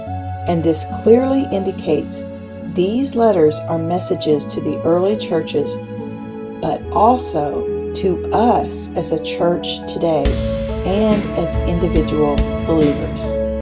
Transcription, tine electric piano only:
<<
  \new Staff \with { instrumentName = "Tine electric piano" } { \time 4/4 \key a \major \tempo 4 = 71 r1 | r1 | r2 r8 b'16 d''16 e''16 fis''16 gis''8 | r1 | }
  \new Staff \with { instrumentName = "Tine electric piano" } { \time 4/4 \key a \major fis,4 <fis a cis'>4 <fis a cis'>4 <fis a cis'>4 | a,4 <gis a cis'>4 <gis a cis'>4 <e a cis'>4 | e,4 <e gis d'>4 <e gis d'>4 <e gis d'>4 | a8 a'8 e'8 a'8 e'8 a'8 e'8 a'8 | }
>>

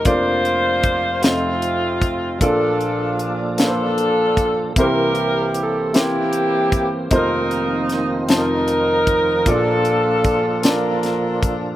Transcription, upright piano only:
<<
  \new Staff \with { instrumentName = "Upright piano" } { \time 6/8 \key bes \major \tempo 4. = 51 <bes d' f' bes' d''>4 r8 <c' ees' f' a' c''>4 r8 | <bes d' f' a' d''>4 r8 <bes d' f' a' ces'' c''>4 r8 | <c' e' g' bes' c''>4 r8 <c' e' g' bes' c''>4 r8 | <c' ees' f' bes' c''>4 r8 <c' ees' f' c'' a''>4 r8 |
<bes d' f' a' d''>4 r8 <bes d' f' d'' a''>4 r8 | }
  \new Staff \with { instrumentName = "Upright piano" } { \clef bass \time 6/8 \key bes \major <f,, f,>4. <f,, f,>4. | <bes,, bes,>2. | <c, c>2. | <f,, f,>4. <f,, f,>4. |
<bes,, bes,>2. | }
>>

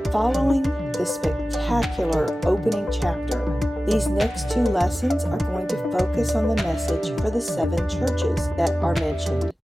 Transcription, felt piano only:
\new Staff \with { instrumentName = "Felt piano" } { \time 4/4 \key b \phrygian \tempo 4 = 101 d'8 d''8 d'8 b'8 d'8 d''8 fis''8 a'8 | d'8 d''8 d'8 b'8 d'8 d''8 fis''8 a'8 | d'8 d''8 d'8 b'8 d'8 d''8 e''8 g'8 | d'8 d''8 d'8 b'8 d'8 d''8 e''8 g'8 | }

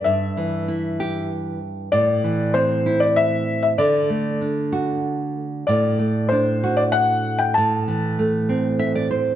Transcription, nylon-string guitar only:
\new Staff \with { instrumentName = "Nylon-string guitar" } { \time 3/4 \key d \mixolydian \tempo 4 = 96 << { r2. | r2. | r2. | r2. |
r2 e''16 d''16 c''8 | } \\ { g,8 e8 e'8 g'4. | a,8 e8 c'8 e'4. | d8 a8 d'8 fis'4. | a,8 a8 d'8 fis'4. |
a,8 e8 a8 c'4. | } >> }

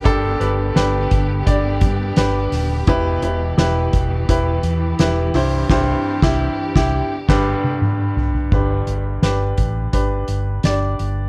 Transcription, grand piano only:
<<
  \new Staff \with { instrumentName = "Grand piano" } { \time 4/4 \key g \major \tempo 4 = 85 <d' g' a'>8 <d' g' b'>8 <d' g' b'>4 <d' g' d''>4 <d' g' b'>4 | <e' g' b'>8 <e' g' b'>8 <e' g' b'>4 <e' g' b'>4 <e' g' b'>8 <e' g' c''>8 | <g, e' g' c''>8 r16 <e' g'>8 r16 <e' g'>8 r16 <g, d d' g' b'>8 r4 r16 | <d' g' b'>4 <d' g' b'>4 <d' g' b'>4 <d' g' d''>4 | }
  \new Staff \with { instrumentName = "Grand piano" } { \clef bass \time 4/4 \key g \major <g, d>4. r2 r8 | b,4. r2 g,8 | r1 | <g, d>4. r2 r8 | }
>>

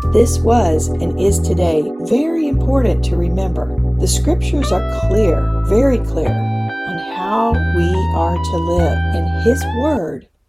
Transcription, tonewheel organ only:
\new Staff \with { instrumentName = "Tonewheel organ" } { \time 12/8 \key a \major \tempo 4. = 48 <b d' fis' gis'>1. | <cis' e' g' b'>1. | }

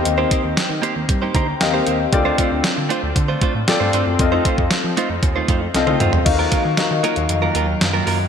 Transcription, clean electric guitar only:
\new Staff \with { instrumentName = "Clean electric guitar" } { \time 4/4 \key ees \lydian \tempo 4 = 116 r16 <bes ees' g' c''>16 <bes ees' g' c''>16 r8. <bes ees' g' c''>16 r8 <bes ees' g' c''>16 <bes ees' g' c''>16 r8 <bes ees' g' c''>16 <bes ees' g' c''>16 r16 | r16 <a d' f' c''>16 <a d' f' c''>16 r8. <a d' f' c''>16 r8 <a d' f' c''>16 <a d' f' c''>16 r8 <a d' f' c''>16 <a d' f' c''>16 r16 | r16 <a ees' f' c''>16 <a ees' f' c''>16 r8. <a ees' f' c''>16 r8 <a ees' f' c''>16 <a ees' f' c''>16 r8 <a ees' f' c''>16 <a ees' f' c''>16 r16 | r16 <ges bes f' bes'>16 <ges bes f' bes'>16 r8. <ges bes f' bes'>16 r8 <ges bes f' bes'>16 <ges bes f' bes'>16 r8 <ges bes f' bes'>16 <ges bes f' bes'>16 r16 | }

